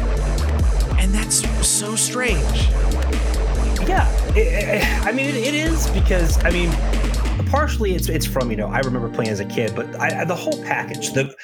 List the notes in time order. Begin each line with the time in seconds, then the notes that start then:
Already playing: G1 D3 A#3 F4 A4
0.17 G1, crash
0.38 D2, open hi-hat
0.49 finger snap
0.59 A1 C3 A3 D#4, kick, crash
0.80 closed hi-hat
0.91 kick
1.01 crash
1.23 closed hi-hat
1.44 A1, snare, crash
1.65 finger snap, closed hi-hat
1.86 crash
2.07 open hi-hat
2.28 A1, crash
2.49 closed hi-hat
2.60 kick
2.70 G1, crash
2.92 C2, closed hi-hat
3.02 finger snap
3.13 A1, snare, crash
3.34 G1, finger snap, closed hi-hat
3.55 A1, crash
3.76 D#1, open hi-hat, zap
3.87 finger snap
3.97 A1, kick, crash
4.18 closed hi-hat
4.29 kick
4.39 crash
4.61 closed hi-hat
4.82 A1, snare, crash
5.03 finger snap, closed hi-hat
5.24 crash
5.45 open hi-hat
5.66 A1, crash
5.87 closed hi-hat
5.98 kick
6.08 G1, crash
6.19 closed hi-hat
6.30 C2, kick, closed hi-hat
6.41 finger snap
6.51 G1, snare, crash
6.72 snare, closed hi-hat
6.93 snare, crash
7.04 snare
7.14 A1, open hi-hat
7.25 snare
7.35 A#2 G3 D4 A#4, sub drop
7.51 A#4
7.56 closed hi-hat
7.65 G5
7.99 closed hi-hat
8.41 closed hi-hat
8.83 open hi-hat
9.25 closed hi-hat
9.68 closed hi-hat
10.10 closed hi-hat
10.52 open hi-hat
10.73 C3 A3 D#4 A4
10.94 closed hi-hat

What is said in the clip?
And that's so strange. Yeah. It, it, I mean, it, it is because, I mean, partially it's it's from you know I remember playing as a kid, but I, the whole package. The